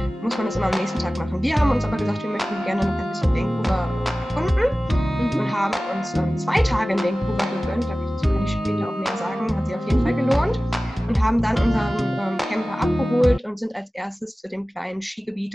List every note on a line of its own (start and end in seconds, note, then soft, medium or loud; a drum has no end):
0.00 1.49 D#3 medium
0.00 1.49 G3 medium
0.00 1.50 C4 medium
0.00 1.50 F4 loud
0.31 1.27 C4 loud
0.31 clap medium
0.31 closed hi-hat medium
0.55 0.69 A#1 medium
0.74 clap loud
0.74 closed hi-hat medium
0.96 1.49 D#2 medium
0.96 closed hi-hat soft
1.15 closed hi-hat medium
1.55 1.89 G#1 loud
1.55 3.15 D#3 medium
1.55 3.16 G#3 medium
1.55 3.16 C4 medium
1.55 2.41 D#4 loud
1.55 3.17 G4 medium
1.55 kick loud
1.55 closed hi-hat medium
1.99 2.16 G#2 medium
1.99 closed hi-hat medium
2.40 3.24 F4 loud
2.40 clap loud
2.40 closed hi-hat medium
2.82 2.99 D#2 medium
2.82 closed hi-hat medium
3.22 3.67 A#2 medium
3.22 4.82 D#3 medium
3.22 4.82 A#3 medium
3.22 3.64 C4 loud
3.22 4.83 C4 medium
3.22 4.83 G#4 medium
3.22 kick loud
3.22 closed hi-hat medium
3.65 4.20 A#1 loud
3.65 4.86 C4 loud
3.65 kick medium
3.65 clap medium
3.65 closed hi-hat medium
4.07 clap loud
4.07 closed hi-hat medium
4.30 4.44 A#1 loud
4.30 closed hi-hat soft
4.48 kick loud
4.48 closed hi-hat medium
4.72 4.86 A#1 medium
4.88 5.22 C2 loud
4.88 6.07 D#3 medium
4.88 6.07 A#3 medium
4.88 5.69 D#4 loud
4.88 6.08 F4 medium
4.88 6.08 D5 medium
4.88 kick loud
4.88 closed hi-hat medium
5.32 5.49 C3 medium
5.32 closed hi-hat medium
5.73 6.27 F4 loud
5.73 clap loud
5.73 closed hi-hat medium
6.13 6.32 D#2 medium
6.13 8.15 D#3 medium
6.13 8.16 G3 medium
6.13 8.16 C4 medium
6.13 8.16 F4 loud
6.13 closed hi-hat medium
6.57 6.74 C2 loud
6.57 6.95 C4 loud
6.57 kick loud
6.57 closed hi-hat medium
6.99 8.20 C4 loud
6.99 clap medium
6.99 closed hi-hat medium
7.22 7.36 A#1 medium
7.40 clap loud
7.40 closed hi-hat medium
7.63 8.16 D#2 medium
7.63 closed hi-hat soft
7.82 closed hi-hat medium
8.21 8.56 G#1 loud
8.21 9.82 D#3 medium
8.21 9.82 G#3 medium
8.21 9.83 C4 medium
8.21 9.09 D#4 loud
8.21 9.83 G4 medium
8.21 kick loud
8.21 closed hi-hat medium
8.65 8.82 G#2 medium
8.65 closed hi-hat medium
9.07 9.50 A#3 medium
9.07 clap loud
9.07 closed hi-hat medium
9.49 9.66 D#2 medium
9.49 11.15 C4 medium
9.49 closed hi-hat medium
9.89 10.33 A#2 medium
9.89 11.49 D#3 medium
9.89 11.49 A#3 medium
9.89 11.50 C4 medium
9.89 11.50 G#4 medium
9.89 kick loud
9.89 closed hi-hat medium
10.32 10.87 A#1 loud
10.32 kick medium
10.32 clap medium
10.32 closed hi-hat medium
10.73 clap loud
10.73 closed hi-hat medium
10.96 11.11 A#1 loud
10.96 closed hi-hat soft
11.15 kick loud
11.15 closed hi-hat medium
11.39 11.52 A#1 medium
11.55 11.89 C2 loud
11.55 12.74 D#3 medium
11.55 12.74 A#3 medium
11.55 12.41 F4 loud
11.55 12.75 F4 medium
11.55 12.75 D5 medium
11.55 kick loud
11.55 closed hi-hat medium
11.99 12.16 C3 medium
11.99 closed hi-hat medium
12.39 13.24 D#4 loud
12.39 clap loud
12.39 closed hi-hat medium
12.81 12.99 D#2 medium
12.81 13.38 D#3 medium
12.81 13.38 G3 medium
12.81 13.38 C4 medium
12.81 13.38 F4 loud
12.81 closed hi-hat medium
13.22 13.38 C2 loud
13.22 13.38 C4 loud
13.22 kick loud
13.22 closed hi-hat medium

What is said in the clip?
muss man das immer am nächsten Tag machen. Wir haben uns aber gesagt, wir möchten gerne noch ein bisschen Vancouver ähm, erkunden mhm. und haben uns ähm, zwei Tage in Vancouver gegönnt. Dazu kann ich später auch mehr sagen. Hat sich auf jeden mhm. Fall gelohnt. Und haben dann unseren ähm, Camper abgeholt und sind als erstes zu dem kleinen Skigebiet,